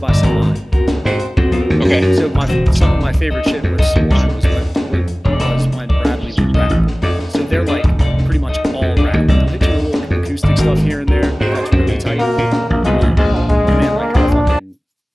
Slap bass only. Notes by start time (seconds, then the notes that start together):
0.08 G1
0.23 G#1
0.73 muted slap bass stroke
0.88 muted slap bass stroke
1.05 G#2
1.37 F2
1.70 D#2
1.85 F#2
2.02 F#2
2.35 F1
2.50 D#1
2.67 E1
2.82 F1
3.32 muted slap bass stroke
3.47 muted slap bass stroke
3.64 F2
3.96 D#2
4.11 C2
4.43 F2
4.93 F2
5.25 E1
5.40 F1
5.90 muted slap bass stroke
6.23 muted slap bass stroke
6.38 C2
6.70 A1
7.03 F2
7.52 F2
7.84 E1
7.99 F1
8.49 muted slap bass stroke
8.64 muted slap bass stroke
8.82 F2
9.14 D#2
9.29 C2
9.61 F2
10.11 F2
10.43 G1
10.58 G#1
11.08 muted slap bass stroke
11.23 muted slap bass stroke
11.41 G#2
11.73 F#2
11.88 G#2
12.06 A#2
12.38 A#2
12.70 A#1
12.85 C2
13.02 A1
13.17 A#1
13.68 C2
14.16 A#1